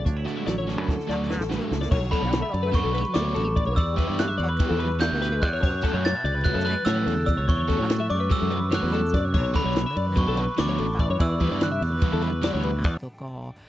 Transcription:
<<
  \new Staff \with { instrumentName = "Glockenspiel" } { \time 9/8 \key b \minor \tempo 4. = 97 r1 r8 | r8 b''4. cis'''4 d'''4. | e'''4 fis'''2 g'''4 fis'''8~ | fis'''8 r8 a'''4 fis'''8 fis'''8 e'''4 e'''8 |
cis'''4. d'''8 e'''4 fis'''4 r8 | r8 b''4. cis'''4 d'''4. | e'''4 fis'''2. r8 | }
  \new Staff \with { instrumentName = "Clean electric guitar" } { \time 9/8 \key b \minor cis''8 d''16 e''16 d''16 cis''8 b'16 a'8 d''8 b'16 a'16 b'16 a'8 d''16 | cis''8 a'16 cis''8 e''16 d''16 b'8 a'16 b'8 d''16 cis''16 a'8 d''16 cis''16 | d''8 b'16 d''8 e''16 d''16 b'8 a'16 b'8 d''16 cis''16 b'8 d''16 cis''16 | cis''8 a'16 cis''8 e''16 d''16 b'8 a'16 b'8 cis''16 b'16 a'8 d''16 cis''16 |
cis''8 a'16 cis''8 e''16 d''16 b'8 a'16 b'8 cis''16 b'16 a'8 d''16 cis''16 | cis''8 a'16 cis''8 e''16 d''16 b'8 a'16 b'8 d''16 cis''16 a'8 d''16 cis''16 | d''8 b'16 d''8 e''16 d''16 b'8 a'16 b'8 d''16 cis''16 b'8 d''16 cis''16 | }
  \new Staff \with { instrumentName = "Overdriven electric guitar" } { \time 9/8 \key b \minor r8 <fis a d' fis'>8 r8 <fis a d' fis'>8 r8 <fis a d' fis'>8 r8 <fis a d' fis'>8 r8 | r8 <fis b d' fis'>8 r4 <fis b d' fis'>8 r8 <fis b d' fis'>8 r4 | r8 <e b e' g'>8 r4 <e b e' g'>8 r8 <e b e' g'>8 r4 | r8 <fis a cis' fis'>8 r4 <fis a cis' fis'>8 r8 <fis a cis' fis'>8 r4 |
r8 <fis a cis' fis'>8 r4 <fis a cis' fis'>8 r8 <fis a cis' fis'>8 r4 | r8 <fis b d' fis'>8 r4 <fis b d' fis'>8 r8 <fis b d' fis'>8 r4 | r8 <e g b e'>8 r4 <e g b e'>8 r8 <e g b e'>8 r4 | }
  \new Staff \with { instrumentName = "Clean electric guitar" } { \clef bass \time 9/8 \key b \minor << { d'16 e'8. fis8 cis'4 fis2~ | fis1~ fis8 | r1 r8 | r1 r8 |
r1 r8 | r1 r8 | r1 r8 | } \\ { <d, d>8 d4. d4 fis,8 g,8 a,8 | r1 r8 | r1 r8 | r1 r8 |
r1 r8 | r1 r8 | r1 r8 | } >> }
  \new Staff \with { instrumentName = "Fingered electric bass" } { \clef bass \time 9/8 \key b \minor d,8 r8 a,,8. fis,8 r16 d,8. a,,8 r16 cis,8 | b,,8 r16 b,,8 r16 fis,8. b,,8 r16 d,8 a,,8. b,,16 | e,8. g,8. e,8 r16 e,4 d,8. e,8 | fis,8 r16 fis,8 r16 cis,8. fis,8 r16 a,8 e,8. cis,16 |
e,8. a,8. fis,8 r16 fis,4 e,8. fis,8 | b,,8 r16 b,,8 r16 fis,8. b,,8 r16 d,8 a,,8. fis,16 | e,8. g,8. e,8 r16 e,4 d,8. e,8 | }
  \new DrumStaff \with { instrumentName = "Drums" } \drummode { \time 9/8 <hh bd>8 hh8 <hh sn>8 sn8 <bd sn>16 sn16 sn8 sn16 sn16 sn8 sn16 sn16 | <cymc bd>8 <bd cymr sn>8 <cymr sn>8 cymr8 <bd cymr sn>8 <cymr sn>8 <cymr sn>8 cymr8 <bd cymr>8 | <bd cymr>8 <bd cymr sn>8 <cymr sn>8 cymr8 <bd cymr sn>8 cymr8 <cymr sn>8 <cymr sn>8 <bd cymr>8 | <cymc bd>8 <bd cymr sn>8 <cymr sn>8 cymr8 <bd cymr>8 cymr8 <cymr sn>8 <cymr sn>8 <bd cymr>8 |
<bd cymr>8 <bd cymr sn>8 <cymr sn>8 cymr8 <bd cymr>8 cymr8 <cymr sn>8 <cymr sn>8 <bd cymr sn>8 | <cymc bd>8 <bd cymr sn>8 <cymr sn>8 cymr8 <bd cymr>8 cymr8 <cymr sn>8 cymr8 <bd cymr>8 | <bd cymr>8 <bd cymr>8 <cymr sn>8 <cymr sn>8 <bd cymr>8 cymr8 <cymr sn>8 cymr8 <bd cymr sn>8 | }
>>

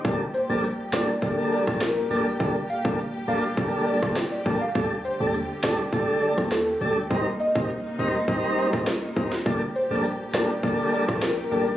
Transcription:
<<
  \new Staff \with { instrumentName = "Soft synth lead" } { \time 4/4 \key g \minor \tempo 4 = 102 r8 c''16 r8. d''8 r8 d''16 r16 bes'8. r16 | r8 f''16 r8. f''8 r8 d''16 r8 d''16 r16 f''16 | r8 c''16 r8. d''8 r8 d''16 r16 a'8. r16 | r8 ees''16 r8. ees''8 r8 c''16 r4 r16 |
r8 c''16 r8. d''8 r8 d''16 r16 bes'8. r16 | }
  \new Staff \with { instrumentName = "Tonewheel organ" } { \time 4/4 \key g \minor <g bes d' a'>16 r8 <g bes d' a'>16 r8 <g bes d' a'>16 r16 <g bes d' a'>8. <g bes d' a'>16 r8 <g bes d' a'>16 r16 | <g bes d' a'>16 r8 <g bes d' a'>16 r8 <g bes d' a'>16 r16 <g bes d' a'>8. <g bes d' a'>16 r8 <g bes d' a'>16 r16 | <g a d' a'>16 r8 <g a d' a'>16 r8 <g a d' a'>16 r16 <g a d' a'>8. <g a d' a'>16 r8 <g a d' a'>16 r16 | <g c' ees' bes'>16 r8 <g c' ees' bes'>16 r8 <g c' ees' bes'>16 r16 <g c' ees' bes'>8. <g c' ees' bes'>16 r8 <g c' ees' bes'>16 r16 |
<g bes d' a'>16 r8 <g bes d' a'>16 r8 <g bes d' a'>16 r16 <g bes d' a'>8. <g bes d' a'>16 r8 <g bes d' a'>16 r16 | }
  \new Staff \with { instrumentName = "String section" } { \clef bass \time 4/4 \key g \minor << { <g g'>1~ | <g g'>1~ | <g g'>1 | <bes ees'>1 |
<g g'>1 | } \\ { bes,1~ | bes,1 | d1 | c1 |
bes,1 | } >> }
  \new Staff \with { instrumentName = "808-style bass" } { \clef bass \time 4/4 \key g \minor g,,8 r16 bes,,8 r16 a,,16 r16 g,,8. bes,,8. a,,8 | g,,8 r16 g,,8 r16 a,,16 r16 g,,8. g,,8 r16 bes,,16 r16 | d,8 r16 ees,8 r16 d,16 r16 c,8. ees,8. d,8 | c,8 r16 c,8 r16 d,16 r16 c,8. c,8 r16 ees,16 r16 |
g,,8 r16 bes,,8 r16 a,,16 r16 g,,8. bes,,8. a,,8 | }
  \new DrumStaff \with { instrumentName = "Drums" } \drummode { \time 4/4 <hh bd>8 hh8 hh8 <hh ss sn>8 <hh bd>8 hh16 <bd ss>16 <hh ss sn>8 hh8 | <hh bd>8 hh16 bd16 hh8 hh8 <hh bd>8 hh16 <bd ss>16 <hh ss sn>8 <hh bd>8 | <hh bd>8 hh8 hh8 <hh ss sn>8 <hh bd>8 hh16 <bd ss>16 <hh ss sn>8 hh8 | <hh bd>8 hh16 bd16 hh8 hh8 <hh bd>8 hh16 <bd ss>16 <hh ss sn>8 <hh bd>16 sn16 |
<hh bd>8 hh8 hh8 <hh ss sn>8 <hh bd>8 hh16 <bd ss>16 <hh ss sn>8 hh8 | }
>>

